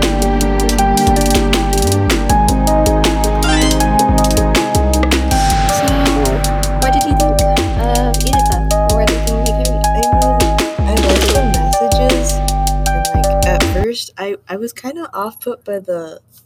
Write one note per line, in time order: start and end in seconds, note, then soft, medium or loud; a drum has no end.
0.00 0.93 G1 loud
0.00 2.26 D3 medium
0.00 0.22 G3 loud
0.00 2.26 G3 medium
0.00 0.41 A#3 medium
0.00 2.26 A#3 medium
0.00 0.39 D4 medium
0.00 0.20 G4 medium
0.00 2.26 G4 medium
0.00 1.15 D5 medium
0.00 0.77 G5 loud
0.00 0.97 G5 loud
0.00 snare loud
0.00 clap medium
0.00 closed hi-hat medium
0.22 1.16 G4 medium
0.22 closed hi-hat medium
0.41 1.15 D4 medium
0.41 closed hi-hat medium
0.60 0.96 A#3 medium
0.60 closed hi-hat soft
0.69 closed hi-hat medium
0.78 1.73 G3 medium
0.78 2.29 G5 loud
0.78 closed hi-hat medium
0.97 1.92 A#3 medium
0.97 closed hi-hat medium
0.97 open hi-hat medium
1.07 1.34 G1 loud
1.07 closed hi-hat soft
1.16 1.90 D4 medium
1.16 2.29 D5 medium
1.16 closed hi-hat medium
1.21 closed hi-hat medium
1.26 closed hi-hat medium
1.30 closed hi-hat medium
1.35 1.84 G1 loud
1.35 1.71 G4 medium
1.35 snare medium
1.35 closed hi-hat medium
1.54 2.29 G5 loud
1.54 snare loud
1.54 clap medium
1.54 closed hi-hat medium
1.73 2.29 G4 medium
1.73 closed hi-hat medium
1.78 closed hi-hat medium
1.82 2.07 G2 loud
1.82 closed hi-hat medium
1.87 closed hi-hat soft
1.92 2.29 D4 medium
1.92 closed hi-hat medium
2.06 2.28 G1 loud
2.10 2.29 A#3 medium
2.10 snare loud
2.10 clap medium
2.10 closed hi-hat medium
2.29 2.48 G#1 loud
2.29 5.28 C3 medium
2.29 5.28 D#3 medium
2.29 3.24 G#3 medium
2.29 5.28 G#3 medium
2.29 5.28 D#4 medium
2.29 3.79 G#5 loud
2.29 closed hi-hat medium
2.48 2.84 G#1 loud
2.48 3.43 C4 medium
2.48 closed hi-hat medium
2.67 3.41 D#4 loud
2.67 4.17 D#5 loud
2.67 closed hi-hat medium
2.86 3.95 G#1 loud
2.86 3.22 G#4 medium
2.86 closed hi-hat medium
3.05 3.99 G#5 loud
3.05 snare loud
3.05 clap medium
3.05 closed hi-hat medium
3.24 4.18 G#4 medium
3.24 closed hi-hat medium
3.43 4.16 D#4 medium
3.43 closed hi-hat medium
3.61 3.98 C4 medium
3.61 closed hi-hat medium
3.71 closed hi-hat medium
3.80 4.75 G#3 medium
3.80 5.31 G#5 loud
3.80 closed hi-hat medium
3.99 4.94 C4 medium
3.99 closed hi-hat medium
4.09 4.36 G#1 loud
4.18 4.92 D#4 medium
4.18 5.31 D#5 medium
4.18 closed hi-hat medium
4.24 closed hi-hat medium
4.31 closed hi-hat medium
4.37 4.55 G#1 loud
4.37 4.73 G#4 medium
4.37 closed hi-hat medium
4.56 5.31 G#5 loud
4.56 snare loud
4.56 clap medium
4.56 closed hi-hat medium
4.75 5.29 C2 loud
4.75 5.31 G#4 medium
4.75 closed hi-hat medium
4.93 5.31 D#4 medium
4.93 closed hi-hat medium
5.03 cross-stick medium
5.12 5.31 C4 medium
5.12 snare loud
5.12 clap medium
5.12 closed hi-hat medium
5.31 5.49 G1 loud
5.31 6.81 G5 loud
5.31 closed hi-hat medium
5.31 crash medium
5.31 downlifter medium
5.50 5.68 G1 loud
5.50 closed hi-hat medium
5.69 7.19 D5 medium
5.69 closed hi-hat medium
5.88 6.97 G1 loud
5.88 closed hi-hat medium
6.07 snare loud
6.07 clap medium
6.07 closed hi-hat medium
6.25 closed hi-hat medium
6.44 closed hi-hat medium
6.63 closed hi-hat medium
6.82 8.33 G5 loud
6.82 closed hi-hat medium
7.01 closed hi-hat medium
7.11 7.38 G1 loud
7.20 8.33 D5 medium
7.20 closed hi-hat medium
7.39 7.59 G1 loud
7.39 closed hi-hat medium
7.58 7.69 G2 loud
7.58 snare loud
7.58 clap medium
7.58 closed hi-hat medium
7.67 7.76 G1 loud
7.76 8.31 G1 loud
7.95 closed hi-hat medium
8.14 closed hi-hat medium
8.20 closed hi-hat medium
8.27 closed hi-hat medium
8.33 8.51 G#1 loud
8.33 9.83 G#5 loud
8.33 closed hi-hat medium
8.39 closed hi-hat medium
8.46 closed hi-hat soft
8.52 8.88 G#1 loud
8.52 closed hi-hat medium
8.71 10.20 D#5 medium
8.71 closed hi-hat medium
8.90 9.99 G#1 loud
8.90 closed hi-hat medium
9.08 snare loud
9.08 clap medium
9.08 closed hi-hat medium
9.27 closed hi-hat medium
9.46 closed hi-hat medium
9.65 closed hi-hat medium
9.84 11.35 G#5 loud
9.84 closed hi-hat medium
10.03 closed hi-hat medium
10.12 10.40 G#1 loud
10.22 11.35 D#5 medium
10.22 closed hi-hat medium
10.41 10.59 G#1 loud
10.41 snare medium
10.41 closed hi-hat medium
10.59 snare loud
10.59 clap medium
10.59 closed hi-hat medium
10.78 11.33 C2 loud
10.97 snare medium
10.97 closed hi-hat medium
11.04 snare medium
11.10 snare medium
11.16 snare medium
11.16 closed hi-hat soft
11.21 snare loud
11.21 closed hi-hat medium
11.26 snare medium
11.26 closed hi-hat medium
11.30 closed hi-hat medium
11.35 11.53 G1 loud
11.35 12.85 G5 loud
11.35 closed hi-hat medium
11.54 11.72 G1 loud
11.54 closed hi-hat medium
11.73 13.22 D5 medium
11.73 closed hi-hat medium
11.92 13.01 G1 loud
11.92 closed hi-hat medium
12.10 snare loud
12.10 clap medium
12.10 closed hi-hat medium
12.29 closed hi-hat medium
12.48 closed hi-hat medium
12.67 closed hi-hat medium
12.86 13.84 G5 loud
12.86 closed hi-hat medium
13.05 closed hi-hat medium
13.14 13.41 G1 loud
13.24 13.84 D5 medium
13.24 closed hi-hat medium
13.43 13.63 G1 loud
13.43 closed hi-hat medium
13.61 13.72 G2 loud
13.61 snare loud
13.61 clap medium
13.61 closed hi-hat medium
13.71 13.80 G1 loud
13.80 13.84 G1 loud